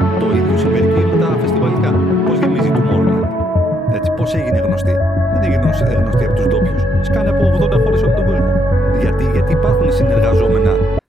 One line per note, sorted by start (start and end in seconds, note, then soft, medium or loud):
0.00 0.08 F#2 loud
0.00 3.22 C#3 medium
0.00 3.23 F#3 medium
0.00 3.23 A3 medium
0.00 3.26 A3 medium
0.00 3.23 E4 medium
0.00 3.25 E4 medium
0.00 0.34 A4 loud
0.17 0.28 F#3 medium
0.33 0.44 F#2 medium
0.33 0.50 F#4 medium
0.49 0.56 F#2 medium
0.49 0.66 G#4 medium
0.65 0.69 F#2 medium
0.65 1.15 A4 medium
0.81 0.92 F#2 medium
0.97 1.05 F#2 loud
1.13 1.21 E3 medium
1.13 1.63 G#4 medium
1.30 1.41 B2 medium
1.46 1.53 F#2 medium
1.62 1.73 B2 medium
1.62 2.58 F#4 medium
1.78 1.89 A2 medium
1.94 2.01 F#2 loud
2.10 2.21 F#3 medium
2.26 2.31 A3 medium
2.43 2.54 C#4 loud
2.59 2.66 E3 loud
2.59 3.24 A4 loud
2.75 2.79 B2 loud
2.91 2.95 F#2 medium
3.07 3.14 F#3 medium
3.23 10.99 F#1 medium
3.23 3.28 F#2 medium
3.23 10.99 C#3 medium
3.23 10.99 C#4 medium
3.23 10.99 C#5 medium
3.23 3.56 E5 loud
3.39 3.50 F#2 medium
3.55 3.63 F#2 loud
3.55 4.53 D#5 loud
3.71 3.79 E3 medium
3.71 10.99 F#3 medium
3.88 3.99 B2 medium
4.04 4.11 F#2 medium
4.20 4.31 B2 medium
4.20 9.39 A4 medium
4.36 4.47 A2 medium
4.52 4.60 F#2 loud
4.52 4.83 C#5 loud
4.68 4.79 F#3 medium
4.84 4.95 F#2 medium
4.84 5.01 C#5 medium
5.00 5.08 F#2 medium
5.00 5.64 E5 loud
5.06 10.99 E4 medium
5.17 5.21 F#2 medium
5.33 5.44 F#2 medium
5.49 5.56 F#2 loud
5.65 5.72 E3 medium
5.65 5.82 D#5 medium
5.81 5.92 B2 medium
5.81 5.90 C#5 medium
5.88 5.96 B4 medium
5.95 6.05 F#2 medium
5.95 6.13 C#5 medium
6.13 6.24 B2 medium
6.13 6.22 B4 medium
6.21 6.29 A4 medium
6.27 6.41 A2 medium
6.27 6.78 B4 medium
6.45 6.53 F#2 loud
6.62 6.73 F#3 medium
6.78 6.89 F#2 medium
6.94 7.01 F#2 medium
7.10 7.14 F#2 medium
7.10 7.60 C#5 loud
7.26 7.37 F#2 medium
7.42 7.50 F#2 loud
7.58 7.66 E3 medium
7.58 7.76 B4 medium
7.75 7.86 B2 medium
7.75 8.09 A4 medium
7.91 7.98 F#2 medium
8.07 8.18 B2 medium
8.07 8.16 C#5 medium
8.14 8.23 D#5 medium
8.21 8.34 A2 medium
8.21 8.71 C#5 loud
8.39 8.46 F#2 loud
8.55 8.66 F#3 medium
8.71 8.83 F#2 medium
8.71 9.05 B4 medium
8.87 8.95 F#2 medium
9.04 9.08 F#2 medium
9.04 9.38 A4 medium
9.20 9.31 F#2 medium
9.36 9.43 F#2 loud
9.36 10.99 B4 medium
9.36 10.02 B4 loud
9.52 9.59 E3 medium
9.68 9.79 B2 medium
9.84 9.92 F#2 medium
10.00 10.12 B2 medium
10.00 10.34 C#5 loud
10.16 10.28 A2 medium
10.32 10.40 F#2 loud
10.32 10.99 A4 loud
10.49 10.60 F#3 medium
10.65 10.76 F#2 medium
10.81 10.88 F#2 medium